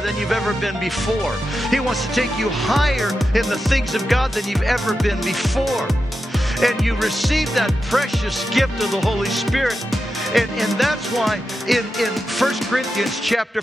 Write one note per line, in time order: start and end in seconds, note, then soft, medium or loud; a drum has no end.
0.00 0.95 C2 medium
0.00 0.93 C3 medium
0.00 2.73 G3 medium
0.00 2.73 A#3 medium
0.00 0.95 D#4 medium
0.00 2.73 A#4 medium
0.00 0.28 D#5 medium
0.00 riser medium
0.07 0.13 A#2 medium
0.07 0.24 C5 medium
0.19 0.24 A#2 loud
0.30 0.33 A#2 medium
0.30 0.62 A#4 medium
0.30 0.72 G5 medium
0.41 0.47 G3 medium
0.52 0.60 C3 loud
0.63 0.69 G3 medium
0.75 0.83 G3 medium
0.75 1.17 F5 medium
0.97 2.74 G1 medium
0.97 1.02 A#2 medium
0.97 2.74 D3 medium
0.97 2.74 G4 medium
0.97 1.13 D5 medium
1.08 1.14 A#2 loud
1.19 1.23 A#2 medium
1.19 1.44 D5 medium
1.31 1.36 A#3 medium
1.42 1.50 D3 loud
1.53 1.58 A#3 medium
1.53 1.77 A#4 medium
1.64 1.72 A#3 medium
1.64 2.22 A5 medium
1.87 1.92 A#2 medium
1.87 2.03 C5 medium
1.98 2.03 A#2 loud
2.09 2.14 D4 loud
2.09 2.41 D5 medium
2.20 2.23 A#3 medium
2.31 2.37 D3 loud
2.31 2.74 A5 medium
2.43 2.48 D4 medium
2.54 2.62 A#2 loud
2.76 2.82 A#2 medium
2.76 8.10 C3 medium
2.76 4.54 G3 medium
2.76 4.54 A#3 medium
2.76 4.54 D#4 medium
2.76 4.54 G4 medium
2.76 2.92 C5 medium
2.76 2.92 D#5 loud
2.76 kick loud
2.76 closed hi-hat medium
2.87 2.96 C2 medium
2.87 2.93 A#2 loud
2.98 3.07 C2 loud
2.98 3.02 A#2 medium
2.98 3.23 C5 medium
2.98 3.23 D#5 medium
2.98 open hi-hat loud
3.10 3.18 C2 medium
3.10 3.15 G3 medium
3.10 closed hi-hat medium
3.21 3.29 C3 loud
3.21 kick loud
3.21 closed hi-hat medium
3.32 3.41 C2 medium
3.32 3.38 G3 medium
3.32 3.56 D#4 medium
3.32 3.56 C5 medium
3.43 3.52 C2 medium
3.43 3.51 G3 medium
3.43 open hi-hat medium
3.54 3.63 C2 medium
3.54 closed hi-hat medium
3.66 3.71 A#2 medium
3.66 3.82 D#4 medium
3.66 3.82 C5 medium
3.66 kick loud
3.66 closed hi-hat medium
3.77 3.86 C2 medium
3.77 3.82 A#2 loud
3.88 3.97 C2 medium
3.88 3.91 A#2 medium
3.88 4.20 G4 medium
3.88 4.20 A#4 medium
3.88 open hi-hat loud
3.99 4.08 C2 medium
3.99 4.05 G3 medium
3.99 closed hi-hat medium
4.10 4.19 C3 loud
4.10 kick loud
4.10 closed hi-hat medium
4.22 4.30 C2 medium
4.22 4.27 G3 medium
4.33 4.42 A#1 loud
4.33 4.41 G3 medium
4.33 open hi-hat medium
4.44 4.53 C2 medium
4.44 closed hi-hat medium
4.55 4.61 A2 medium
4.55 6.33 F3 medium
4.55 6.33 A3 medium
4.55 6.33 F4 medium
4.55 4.71 A4 medium
4.55 6.33 A4 medium
4.55 4.71 F5 loud
4.55 kick loud
4.55 closed hi-hat medium
4.66 4.75 F2 medium
4.66 4.72 A2 loud
4.78 4.86 F2 loud
4.78 4.81 A2 medium
4.78 5.02 A4 medium
4.78 5.02 F5 medium
4.78 open hi-hat loud
4.89 4.98 F2 medium
4.89 4.94 A3 medium
4.89 closed hi-hat medium
5.00 5.08 C3 loud
5.00 kick loud
5.00 closed hi-hat medium
5.11 5.20 F2 medium
5.11 5.17 A3 medium
5.11 5.35 F4 medium
5.11 5.35 D5 medium
5.22 5.31 F2 medium
5.22 5.31 A3 medium
5.22 open hi-hat medium
5.34 5.42 F2 medium
5.34 closed hi-hat medium
5.45 5.50 A2 medium
5.45 5.61 F4 medium
5.45 5.61 D5 medium
5.45 kick loud
5.45 closed hi-hat medium
5.56 5.65 F2 medium
5.56 5.61 A2 loud
5.67 5.76 F2 medium
5.67 5.70 A2 medium
5.67 5.99 A4 medium
5.67 5.99 C5 medium
5.67 open hi-hat loud
5.78 5.87 F2 medium
5.78 5.84 A3 medium
5.78 closed hi-hat medium
5.90 5.98 C3 loud
5.90 kick loud
5.90 closed hi-hat medium
6.01 6.10 F2 medium
6.01 6.06 A3 medium
6.12 6.21 D#2 loud
6.12 6.20 A3 medium
6.12 open hi-hat medium
6.23 6.32 F2 medium
6.23 closed hi-hat medium
6.34 6.40 A#2 medium
6.34 11.68 G3 medium
6.34 8.12 A#3 medium
6.34 8.12 D#4 medium
6.34 11.68 G4 medium
6.34 6.50 C5 medium
6.34 6.50 D#5 loud
6.34 kick loud
6.34 closed hi-hat medium
6.46 6.54 C2 medium
6.46 6.51 A#2 loud
6.57 6.66 C2 loud
6.57 6.60 A#2 medium
6.57 6.81 C5 medium
6.57 6.81 D#5 medium
6.57 open hi-hat loud
6.68 6.77 C2 medium
6.68 6.73 G3 medium
6.68 closed hi-hat medium
6.79 6.87 C3 loud
6.79 kick loud
6.79 closed hi-hat medium
6.90 6.99 C2 medium
6.90 6.96 G3 medium
6.90 7.14 D#4 medium
6.90 7.14 C5 medium
7.02 7.10 C2 loud
7.02 7.10 G3 medium
7.02 open hi-hat medium
7.13 7.21 C2 medium
7.13 closed hi-hat medium
7.24 7.29 A#2 medium
7.24 7.40 D#4 medium
7.24 7.40 C5 medium
7.24 kick loud
7.24 closed hi-hat medium
7.35 7.44 C2 medium
7.35 7.41 A#2 loud
7.46 7.55 C2 loud
7.46 7.50 A#2 medium
7.46 7.78 G4 medium
7.46 7.78 A#4 loud
7.46 open hi-hat loud
7.57 7.66 C2 medium
7.57 7.63 G3 medium
7.57 closed hi-hat medium
7.69 7.77 C3 loud
7.69 kick loud
7.69 closed hi-hat medium
7.80 7.89 C2 medium
7.80 7.85 G3 medium
7.91 8.00 A#1 loud
7.91 7.99 G3 medium
7.91 open hi-hat medium
8.02 8.11 C2 medium
8.02 closed hi-hat medium
8.13 9.91 A#2 medium
8.13 8.19 A#2 medium
8.13 9.91 D3 medium
8.13 9.91 D4 medium
8.13 8.30 A#4 medium
8.13 8.29 D5 loud
8.13 kick loud
8.13 closed hi-hat medium
8.25 8.33 G1 medium
8.25 8.30 A#2 medium
8.36 8.45 G1 loud
8.36 8.39 A#2 medium
8.36 8.60 A#4 medium
8.36 8.60 D5 medium
8.36 open hi-hat loud
8.47 8.56 G1 medium
8.47 8.52 A#3 medium
8.47 closed hi-hat medium
8.58 8.66 D3 loud
8.58 kick loud
8.58 closed hi-hat medium
8.69 8.78 G1 medium
8.69 8.75 A#3 medium
8.69 8.93 G4 medium
8.69 8.93 A#4 medium
8.81 8.89 G1 medium
8.81 8.89 A#3 medium
8.81 open hi-hat loud
8.92 9.01 G1 medium
8.92 closed hi-hat medium
9.03 9.08 A#2 medium
9.03 9.19 F4 medium
9.03 9.19 A4 medium
9.03 kick loud
9.03 closed hi-hat medium
9.14 9.23 G1 medium
9.14 9.20 A#2 loud
9.25 9.34 G1 loud
9.25 9.29 G3 medium
9.25 9.57 A#3 medium
9.25 9.57 G4 medium
9.25 open hi-hat loud
9.37 9.45 G1 medium
9.37 9.45 A#3 medium
9.37 closed hi-hat medium
9.48 9.53 G3 medium
9.48 kick loud
9.48 closed hi-hat medium
9.59 9.68 G1 medium
9.59 9.62 D3 medium
9.70 9.79 A1 loud
9.70 9.73 A#3 loud
9.70 open hi-hat medium
9.81 9.90 G1 medium
9.81 9.89 A#2 medium
9.81 closed hi-hat medium
9.93 9.98 A#2 medium
9.93 13.34 C3 medium
9.93 11.70 A#3 medium
9.93 11.70 D#4 medium
9.93 10.09 C5 medium
9.93 10.09 D#5 loud
9.93 kick loud
9.93 snare soft
9.93 closed hi-hat medium
9.93 riser medium
10.04 10.12 C2 medium
10.04 10.09 A#2 loud
10.15 10.24 C2 loud
10.15 10.18 A#2 medium
10.15 10.39 C5 medium
10.15 10.39 D#5 loud
10.15 open hi-hat loud
10.26 10.35 C2 medium
10.26 closed hi-hat medium
10.37 10.45 C3 loud
10.37 kick loud
10.37 snare medium
10.37 closed hi-hat medium
10.48 10.57 C2 medium
10.48 10.54 G3 medium
10.48 10.73 D#4 medium
10.48 10.73 C5 medium
10.60 10.68 C2 loud
10.60 10.68 G3 medium
10.60 open hi-hat medium
10.71 10.80 C2 medium
10.71 10.76 G3 medium
10.71 closed hi-hat medium
10.82 10.88 A#2 medium
10.82 10.98 D#4 medium
10.82 10.98 C5 medium
10.82 kick loud
10.82 snare medium
10.82 closed hi-hat medium
10.93 11.02 C2 medium
10.93 10.99 A#2 loud
11.04 11.13 C2 medium
11.04 11.08 A#2 medium
11.04 11.37 G4 medium
11.04 11.37 A#4 loud
11.04 open hi-hat loud
11.16 11.24 C2 medium
11.16 closed hi-hat medium
11.27 11.35 C3 loud
11.27 kick loud
11.27 snare medium
11.27 closed hi-hat medium
11.38 11.47 C2 medium
11.38 11.44 G3 medium
11.49 11.58 A#1 loud
11.49 11.57 G3 medium
11.49 open hi-hat medium
11.61 11.69 C2 medium
11.61 11.66 G3 medium
11.61 closed hi-hat medium
11.72 11.77 A2 medium
11.72 13.34 F3 medium
11.72 13.34 A3 medium
11.72 13.34 F4 medium
11.72 13.34 A4 medium
11.72 11.88 A4 medium
11.72 11.88 F5 loud
11.72 kick loud
11.72 snare medium
11.72 closed hi-hat medium
11.83 11.92 F2 medium
11.83 11.88 A2 loud
11.94 12.03 F2 loud
11.94 11.97 A2 medium
11.94 12.18 A4 medium
11.94 12.18 F5 medium
11.94 open hi-hat loud
12.05 12.14 F2 medium
12.05 closed hi-hat medium
12.16 12.25 C3 loud
12.16 kick loud
12.16 snare medium
12.16 closed hi-hat medium
12.28 12.36 F2 medium
12.28 12.33 A3 medium
12.28 12.52 F4 medium
12.28 12.52 D5 loud
12.39 12.48 F2 loud
12.39 12.47 A3 medium
12.39 open hi-hat medium
12.50 12.59 F2 medium
12.50 12.55 A3 medium
12.50 closed hi-hat medium
12.61 12.77 F4 medium
12.61 12.77 D5 medium
12.61 kick loud
12.61 snare medium
12.61 closed hi-hat medium
12.72 12.81 F2 medium
12.72 12.78 A2 loud
12.84 12.92 F2 loud
12.84 12.87 A2 medium
12.84 13.16 A4 medium
12.84 13.16 C5 medium
12.84 open hi-hat loud
12.95 13.04 F2 medium
12.95 closed hi-hat medium
13.06 13.14 C3 loud
13.06 kick loud
13.06 snare medium
13.06 closed hi-hat medium
13.17 13.26 F2 medium
13.17 13.23 A3 medium
13.28 13.34 D#2 loud
13.28 13.34 A3 medium
13.28 open hi-hat medium